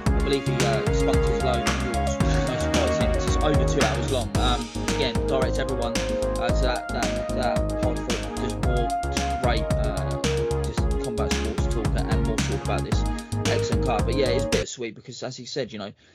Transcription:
0.06 C#2 G#3 C#4 F4 G#4 F5, kick, closed hi-hat
0.20 closed hi-hat
0.33 closed hi-hat
0.46 C#2 G#3 C#4 F4 G#4, closed hi-hat
0.60 C#2 G#4, snare, closed hi-hat
0.73 closed hi-hat
0.86 C#2 A#4, kick, closed hi-hat
1.00 G#3 C#4 F4 G#4, closed hi-hat
1.13 C#2, kick, closed hi-hat
1.27 closed hi-hat
1.40 C#2 F5, closed hi-hat
1.54 closed hi-hat
1.67 C2, snare, clap, closed hi-hat
1.80 closed hi-hat
1.94 C#2 F5, closed hi-hat
2.07 C#5, closed hi-hat
2.20 D#2 D#3 A#3 C#4 D#4 F#4, kick, closed hi-hat
2.34 closed hi-hat
2.47 D#5, closed hi-hat
2.61 D#2 A#3 C#4 D#4 F#4, closed hi-hat
2.74 D#2, snare, closed hi-hat
2.87 closed hi-hat
3.01 D#2, kick, closed hi-hat
3.14 A#3 C#4 D#4 F#4 C#5, closed hi-hat
3.27 D#2 C#5, kick, closed hi-hat
3.41 closed hi-hat
3.54 D#2 A#3 C#4 D#4 G#4, kick, closed hi-hat
3.68 closed hi-hat
3.81 C#2, snare, clap, closed hi-hat
3.95 closed hi-hat
4.08 F#1, open hi-hat
4.21 closed hi-hat
4.35 G#1 A#3 D#4 G#4, kick, closed hi-hat, crash
4.48 closed hi-hat
4.61 closed hi-hat
4.75 G#1 A#3 D#4 G#4, closed hi-hat
4.88 G#1 A#4, snare, closed hi-hat
5.02 closed hi-hat
5.15 G#1 A#3 D#4 G#4 A#4, kick, closed hi-hat
5.28 closed hi-hat
5.42 G#1 C5, kick, closed hi-hat
5.55 A#3 D#4 G#4, closed hi-hat
5.69 G#1 C#5, closed hi-hat
5.82 closed hi-hat
5.95 G#1 C5, snare, closed hi-hat
6.09 A#3 D#4 G#4, closed hi-hat
6.22 G#1, closed hi-hat
6.36 closed hi-hat
6.49 G#1 A#3 D#4 G#4 D#5, kick, closed hi-hat
6.63 closed hi-hat
6.76 F5, closed hi-hat
6.89 G#1 A#3 D#4 G#4, closed hi-hat
7.02 G#1 D#5, snare, closed hi-hat
7.16 closed hi-hat
7.29 G#1 A#3 D#4 F4, closed hi-hat
7.43 closed hi-hat
7.56 G#1, kick, closed hi-hat
7.70 A#3 D#4 G#4, closed hi-hat
7.83 G#1, kick, closed hi-hat
7.97 closed hi-hat
8.10 G#1, snare, closed hi-hat
8.23 A#3 D#4 G#4, closed hi-hat
8.36 G#1, closed hi-hat
8.50 closed hi-hat
8.63 C#2 C#4 F4 G#4 F5, kick, closed hi-hat
8.77 closed hi-hat
8.90 F5, closed hi-hat
9.03 C#2 C#4 F4 G#4, closed hi-hat
9.17 C#2 F5, snare, closed hi-hat
9.30 closed hi-hat
9.43 C#2 C#4 F4 A#4 D#5, kick, closed hi-hat
9.57 closed hi-hat
9.70 C#2, kick, closed hi-hat
9.84 C#4 F4 G#4, closed hi-hat
9.97 C#2 C#5, closed hi-hat
10.11 closed hi-hat
10.24 C#2 A#4, snare, closed hi-hat
10.37 C#4 F4 G#4, closed hi-hat
10.51 C#2, closed hi-hat
10.64 closed hi-hat
10.77 C#2 C#4 F4 G#4, kick, closed hi-hat
10.91 closed hi-hat
11.04 closed hi-hat
11.18 C#2 C#4 F4 G#4, closed hi-hat
11.31 C#2, snare, closed hi-hat
11.45 closed hi-hat
11.58 C#2 C#4 F4 G#4, kick, closed hi-hat
11.71 closed hi-hat
11.85 C#2, kick, closed hi-hat
11.98 C#4 F4 A#4, closed hi-hat
12.11 C#2, kick, closed hi-hat
12.25 closed hi-hat
12.38 C#2, snare, closed hi-hat
12.52 C#4 F4 G#4, closed hi-hat
12.65 C#2, closed hi-hat
12.78 closed hi-hat
12.92 G#1 A#3 D#4 G#4, kick, closed hi-hat
13.06 closed hi-hat
13.19 closed hi-hat
13.32 G#1 A#3 D#4 G#4, closed hi-hat
13.45 G#1 A#4, snare, closed hi-hat
13.59 closed hi-hat
13.72 G#1 A#3 D#4 G#4 A#4, kick, closed hi-hat
13.86 closed hi-hat
13.99 G#1 C5, kick, closed hi-hat
14.13 A#3 D#4 G#4, closed hi-hat
14.26 G#1 C#5, closed hi-hat
14.39 closed hi-hat
14.52 G#1 C5, snare, closed hi-hat

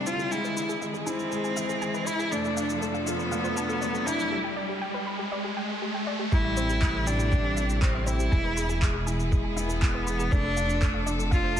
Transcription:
Already playing: C3 G3 A3 C4 E4 A4, riser
0.06 E4 F4 C5, shaker
0.19 G4, shaker
0.31 E3 G#3 E4 G#4 G#5, shaker
0.44 B4, shaker
0.57 E4 B5, shaker
0.69 G#4, shaker
0.82 G#3 E5, shaker
0.94 G#4, shaker
1.06 C4 E4 G#5, shaker
1.19 shaker
1.31 G#3 G#4, shaker
1.44 G#5, shaker
1.57 G#4 E5, shaker
1.69 G#4, shaker
1.82 G#3 G#5, shaker
1.94 B4, shaker
2.07 E4 B5, shaker
2.19 G#4, shaker
2.32 F2 C3 F3 A3 D4 A4 D5, shaker
2.44 A4, shaker
2.57 D4 F5, shaker
2.69 shaker
2.82 A3 A4, shaker
2.94 F5, shaker
3.07 B3 F4 D5, shaker
3.19 A4, shaker
3.32 A3 F5, shaker
3.44 C5, shaker
3.57 D4 A5, shaker
3.69 A4, shaker
3.81 A3 D5, shaker
3.94 A4, shaker
4.06 D4 E4 F5, shaker
4.20 shaker
4.32 G4
4.44 G5
4.56 D5
4.69 G4
4.81 G5
4.94 B4
5.07 B5
5.19 G4
5.32 D5
5.44 G4
5.57 G5
5.82 G4
5.95 G5
6.07 D5
6.19 G4
6.32 A1 C3 G3 A3 E4 G4, kick, shaker
6.44 E5
6.57 C4 C5, shaker
6.70 G4, shaker
6.82 E5, kick, clap, shaker
6.95 A4
7.07 D4 E4 G5, shaker
7.19 G4, shaker
7.32 G3 C5, kick, shaker
7.44 G4
7.57 C4 E5, shaker
7.70 shaker
7.82 G3 C4 G4, kick, clap, shaker
7.94 E5
8.06 C4 E4 C5, shaker
8.19 G4, shaker
8.32 E1 B2 E3 G#3 E4 G#4 G#5, kick, shaker
8.44 B4
8.57 G#4 B5, shaker
8.69 G#4, shaker
8.82 G#3 E5, kick, clap, shaker
8.94 G#4
9.07 E4 G#5, shaker
9.20 shaker
9.32 G#3 G#4, kick, shaker
9.44 G#5
9.56 B3 E4 E5, shaker
9.69 G#4, shaker
9.82 G#3 G#5, kick, clap, shaker
9.95 B4
10.07 G#4 B5, shaker
10.19 G#4, shaker
10.32 F1 C3 F3 A3 D4 A4 D5, kick, shaker
10.44 A4
10.56 D4 F5, shaker
10.70 shaker
10.81 A3 A4, kick, clap, shaker
10.94 F5
11.06 D4 D5, shaker
11.19 A4, shaker
11.31 A3 F4 F5, kick, shaker
11.44 C5

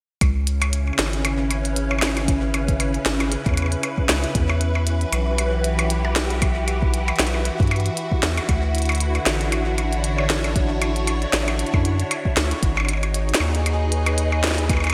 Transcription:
0.21 C#2 C#3, kick, closed hi-hat, percussion blips
0.26 C#4
0.47 closed hi-hat
0.62 E4, closed hi-hat, percussion blips
0.73 closed hi-hat
0.82 B4
0.87 percussion blips
0.93 percussion blips
0.99 G#1, snare, closed hi-hat, percussion blips
1.06 percussion blips
1.13 closed hi-hat
1.25 closed hi-hat, percussion blips
1.51 closed hi-hat, percussion blips
1.65 closed hi-hat
1.76 closed hi-hat
1.91 percussion blips
1.99 snare, closed hi-hat, percussion blips
2.07 percussion blips
2.17 closed hi-hat, percussion blips
2.28 kick, closed hi-hat
2.54 closed hi-hat, percussion blips
2.68 kick, closed hi-hat
2.80 closed hi-hat, percussion blips
2.94 closed hi-hat
3.06 G#1, snare, closed hi-hat
3.20 closed hi-hat, percussion blips
3.32 closed hi-hat
3.46 E2, kick, closed hi-hat, percussion blips
3.49 percussion blips
3.54 closed hi-hat, percussion blips
3.57 percussion blips
3.62 percussion blips
3.66 percussion blips
3.72 closed hi-hat
3.83 closed hi-hat, percussion blips
3.98 kick
4.09 C#2, snare, closed hi-hat, percussion blips
4.24 closed hi-hat
4.35 E2 E3, kick, closed hi-hat
4.49 percussion blips
4.61 closed hi-hat
4.73 F#4, percussion blips
4.87 closed hi-hat
5.00 G4, closed hi-hat
5.13 B1, closed hi-hat, percussion blips
5.38 closed hi-hat, percussion blips
5.64 closed hi-hat
5.79 closed hi-hat, percussion blips
5.90 closed hi-hat
6.05 percussion blips
6.16 snare, closed hi-hat
6.30 closed hi-hat
6.42 kick, closed hi-hat, percussion blips
6.68 closed hi-hat, percussion blips
6.82 kick
6.94 closed hi-hat
7.08 closed hi-hat, percussion blips
7.16 B1, snare, closed hi-hat
7.20 closed hi-hat
7.24 closed hi-hat
7.27 closed hi-hat
7.34 percussion blips
7.45 closed hi-hat
7.60 G2, kick, closed hi-hat
7.63 closed hi-hat
7.67 closed hi-hat
7.71 closed hi-hat, percussion blips
7.76 closed hi-hat
7.80 closed hi-hat
7.86 closed hi-hat
7.97 closed hi-hat
8.12 kick
8.23 E2, snare, closed hi-hat
8.37 closed hi-hat, percussion blips
8.49 D2 D3, kick, closed hi-hat, percussion blips
8.69 D4
8.75 closed hi-hat
8.78 closed hi-hat
8.82 closed hi-hat
8.86 closed hi-hat
8.89 closed hi-hat, percussion blips
8.92 closed hi-hat
8.95 closed hi-hat
8.98 closed hi-hat
9.00 closed hi-hat
9.15 closed hi-hat, percussion blips
9.25 A1 C#5, snare, closed hi-hat
9.41 closed hi-hat
9.52 closed hi-hat, percussion blips
9.78 closed hi-hat, percussion blips
9.93 closed hi-hat
10.04 closed hi-hat
10.18 percussion blips
10.30 snare, closed hi-hat
10.44 closed hi-hat, percussion blips
10.56 kick, closed hi-hat
10.82 closed hi-hat, percussion blips
10.96 closed hi-hat
11.07 closed hi-hat, percussion blips
11.22 closed hi-hat
11.33 A1, snare, closed hi-hat
11.48 closed hi-hat, percussion blips
11.59 closed hi-hat
11.66 closed hi-hat
11.74 F#2, kick, percussion blips
11.85 closed hi-hat
12.00 closed hi-hat
12.11 closed hi-hat, percussion blips
12.25 kick
12.37 D2, snare, closed hi-hat, percussion blips
12.51 closed hi-hat
12.63 G#1 D#4, kick, closed hi-hat
12.77 percussion blips
12.80 G#4, percussion blips
12.85 closed hi-hat, percussion blips
12.89 percussion blips
12.93 percussion blips
12.97 percussion blips
13.03 closed hi-hat, percussion blips
13.14 closed hi-hat
13.29 B4, closed hi-hat
13.35 snare, closed hi-hat
13.40 D#2, percussion blips
13.55 closed hi-hat
13.66 closed hi-hat, percussion blips
13.92 closed hi-hat
14.06 closed hi-hat, percussion blips
14.18 closed hi-hat
14.32 percussion blips
14.44 snare, closed hi-hat
14.47 snare
14.51 snare
14.55 snare, closed hi-hat
14.70 kick, closed hi-hat, percussion blips
14.73 percussion blips
14.77 percussion blips
14.80 closed hi-hat, percussion blips
14.84 percussion blips
14.87 closed hi-hat, percussion blips
14.90 percussion blips

